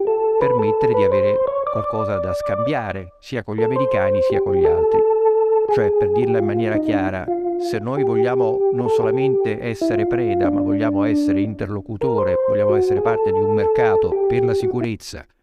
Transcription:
0.07 0.40 A4 loud
0.42 0.58 B4 loud
0.59 0.93 A4 medium
0.94 1.10 B4 loud
1.12 1.45 C5 loud
1.47 1.63 C#5 loud
1.67 2.67 D5 medium
3.58 3.74 A4 loud
3.76 4.29 C5 medium
4.30 4.65 G4 medium
4.64 5.65 A4 loud
5.69 6.23 G#4 medium
6.22 6.39 G4 medium
6.39 6.72 F4 medium
6.74 6.92 D#4 medium
6.92 7.08 D4 medium
7.28 7.76 F4 medium
7.97 8.81 G4 medium
8.86 9.01 A4 loud
9.03 9.51 G4 medium
9.81 9.90 E4 medium
9.91 10.44 F4 loud
10.44 11.45 D4 medium
12.01 12.18 A#4 medium
12.18 12.72 C5 medium
12.69 12.97 F#4 medium
12.97 13.06 G#4 medium
13.05 14.07 A4 loud
14.12 14.60 G4 medium
14.63 14.70 F#4 medium
14.81 14.84 E4 medium

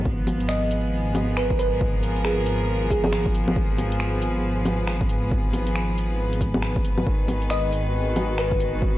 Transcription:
0.00 8.98 B3 medium
0.05 7.05 G#1 medium
0.05 7.06 F3 medium
0.05 kick loud
0.27 closed hi-hat medium
0.27 low bongo soft
0.40 closed hi-hat soft
0.44 8.77 G#4 medium
0.48 0.84 D#5 medium
0.48 finger snap loud
0.71 closed hi-hat medium
1.15 closed hi-hat medium
1.15 low bongo medium
1.26 4.20 A#4 medium
1.37 1.57 B4 medium
1.37 finger snap loud
1.50 kick loud
1.59 1.83 B4 medium
1.59 closed hi-hat medium
1.81 kick loud
2.03 closed hi-hat medium
2.16 closed hi-hat soft
2.25 2.48 G#4 medium
2.25 finger snap loud
2.46 closed hi-hat medium
2.91 2.99 G#4 medium
2.91 kick loud
2.91 closed hi-hat medium
3.04 3.10 G#4 medium
3.04 low bongo medium
3.13 finger snap loud
3.26 kick loud
3.35 closed hi-hat medium
3.48 low bongo medium
3.56 kick loud
3.78 closed hi-hat medium
3.78 low bongo soft
3.92 closed hi-hat soft
4.00 finger snap loud
4.06 8.98 B4 medium
4.22 closed hi-hat medium
4.65 closed hi-hat medium
4.65 low bongo medium
4.87 finger snap loud
5.01 kick loud
5.09 closed hi-hat medium
5.32 kick loud
5.53 closed hi-hat medium
5.53 low bongo soft
5.67 closed hi-hat soft
5.76 finger snap loud
5.98 closed hi-hat medium
6.33 closed hi-hat soft
6.41 kick loud
6.41 closed hi-hat medium
6.54 low bongo medium
6.62 finger snap loud
6.76 kick loud
6.85 closed hi-hat medium
6.98 low bongo medium
7.06 8.98 G#1 medium
7.06 8.98 D#3 medium
7.06 kick loud
7.28 closed hi-hat medium
7.28 low bongo soft
7.42 closed hi-hat soft
7.50 7.86 D#5 medium
7.50 finger snap loud
7.72 closed hi-hat medium
7.85 8.98 F#4 medium
8.16 closed hi-hat medium
8.16 low bongo medium
8.38 8.59 B4 loud
8.38 finger snap loud
8.52 kick loud
8.60 closed hi-hat medium
8.82 kick loud

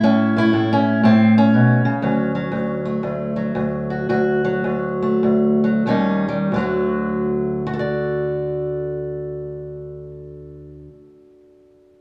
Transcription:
0.00 0.52 A2 medium
0.00 0.70 C#4 loud
0.00 0.36 E4 medium
0.37 2.02 A3 soft
0.37 1.20 E4 loud
0.53 1.02 A2 medium
0.73 1.04 C#4 medium
1.03 1.53 A2 medium
1.03 1.36 C4 medium
1.38 2.85 C#4 medium
1.54 1.85 B2 medium
1.85 2.03 C#3 medium
2.02 2.51 D2 medium
2.02 2.35 F#3 medium
2.35 3.35 F#3 soft
2.52 3.02 D2 medium
2.85 5.01 A3 medium
3.03 3.54 D2 medium
3.36 4.43 F#3 soft
3.55 4.08 D2 medium
3.90 4.07 F#4 medium
4.09 4.63 D2 medium
4.09 5.84 F#4 medium
4.45 5.63 F#3 medium
4.64 5.22 D2 medium
5.02 5.86 A3 medium
5.23 5.85 D2 medium
5.64 5.86 F#3 medium
5.86 6.50 D#2 medium
5.86 6.50 D#3 medium
5.86 6.27 G3 medium
5.86 6.51 C#4 medium
5.86 6.51 D#4 medium
6.29 6.50 G3 medium
6.52 10.88 D2 medium
6.52 10.90 D3 medium
6.56 7.66 F#3 medium
6.56 7.73 A3 medium
6.60 7.67 F#4 medium
7.67 12.00 F#4 medium
7.74 12.00 A4 medium
7.79 12.00 D5 medium

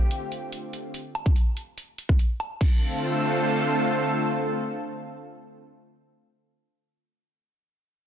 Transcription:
0.00 0.90 D3 medium
0.00 0.90 A3 medium
0.00 0.90 C4 medium
0.00 0.90 F4 medium
0.00 0.92 G4 medium
0.11 closed hi-hat medium
0.32 closed hi-hat soft
0.52 closed hi-hat medium
0.73 closed hi-hat soft
0.94 closed hi-hat medium
1.15 closed hi-hat soft
1.15 low woodblock medium
1.26 kick loud
1.36 closed hi-hat medium
1.57 closed hi-hat soft
1.78 closed hi-hat medium
1.98 closed hi-hat soft
2.09 kick medium
2.19 closed hi-hat medium
2.40 closed hi-hat soft
2.40 low woodblock soft
2.61 5.64 D3 medium
2.61 5.64 A3 medium
2.61 5.64 C4 medium
2.61 5.64 F4 medium
2.61 5.64 A4 medium
2.61 kick loud
2.61 crash medium

